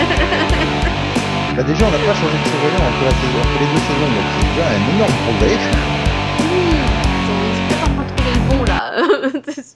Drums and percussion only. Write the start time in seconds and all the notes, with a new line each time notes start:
0.17 kick
0.49 kick, crash
0.82 kick
1.15 snare, crash
1.80 kick, crash
2.45 snare, crash
2.78 kick
3.11 kick, crash
3.43 kick
3.76 snare, crash
4.41 kick, crash
5.07 snare, crash
5.40 kick
5.73 kick, crash
6.06 kick
6.38 snare, crash
6.71 kick
6.87 kick
7.04 kick, crash
7.70 snare, crash
7.86 kick
8.18 kick, snare
8.35 kick, crash
8.51 kick
8.67 kick